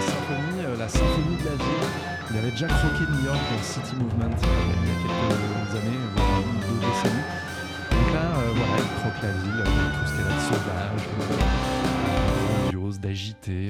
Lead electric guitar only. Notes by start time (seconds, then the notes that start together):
Already playing: B4
0.96 E5
1.41 D5
1.84 A5
2.21 E5
2.28 G5
2.71 F#5
3.13 F#5
3.35 E5
4.43 D5
4.87 C5
5.31 F5
5.76 E5
6.19 E5
6.62 D5
6.98 G5
7.05 A5
7.48 G5
7.92 D5
8.36 C5
8.79 G5
9.44 F#5